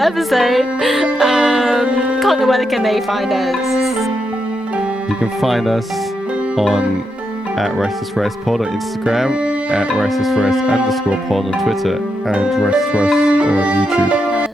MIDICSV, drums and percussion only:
0, 0, Header, 1, 2, 480
1, 0, Start_track
1, 0, Tempo, 784314
1, 247, Time_signature, 4, 2, 24, 8
1, 4564, Tempo, 815217
1, 6964, Tempo, 791557
1, 8739, End_track
2, 0, Start_track
2, 0, Title_t, "Drums"
2, 243, Note_on_c, 9, 76, 56
2, 305, Note_off_c, 9, 76, 0
2, 731, Note_on_c, 9, 77, 42
2, 792, Note_off_c, 9, 77, 0
2, 1208, Note_on_c, 9, 76, 44
2, 1269, Note_off_c, 9, 76, 0
2, 2166, Note_on_c, 9, 76, 63
2, 2227, Note_off_c, 9, 76, 0
2, 2648, Note_on_c, 9, 77, 43
2, 2709, Note_off_c, 9, 77, 0
2, 3126, Note_on_c, 9, 76, 48
2, 3187, Note_off_c, 9, 76, 0
2, 4081, Note_on_c, 9, 76, 59
2, 4142, Note_off_c, 9, 76, 0
2, 4561, Note_on_c, 9, 76, 36
2, 4620, Note_off_c, 9, 76, 0
2, 5032, Note_on_c, 9, 76, 44
2, 5091, Note_off_c, 9, 76, 0
2, 5518, Note_on_c, 9, 77, 35
2, 5577, Note_off_c, 9, 77, 0
2, 6003, Note_on_c, 9, 76, 67
2, 6062, Note_off_c, 9, 76, 0
2, 6484, Note_on_c, 9, 77, 52
2, 6543, Note_off_c, 9, 77, 0
2, 6962, Note_on_c, 9, 76, 57
2, 7023, Note_off_c, 9, 76, 0
2, 7445, Note_on_c, 9, 77, 46
2, 7505, Note_off_c, 9, 77, 0
2, 7925, Note_on_c, 9, 76, 66
2, 7985, Note_off_c, 9, 76, 0
2, 8406, Note_on_c, 9, 77, 46
2, 8466, Note_off_c, 9, 77, 0
2, 8739, End_track
0, 0, End_of_file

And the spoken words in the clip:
episode. Um, can't know where can they find us. You can find us on at Righteous Rice Pod on Instagram, at Righteous Rice underscore Pod on Twitter, and Righteous Rice on YouTube.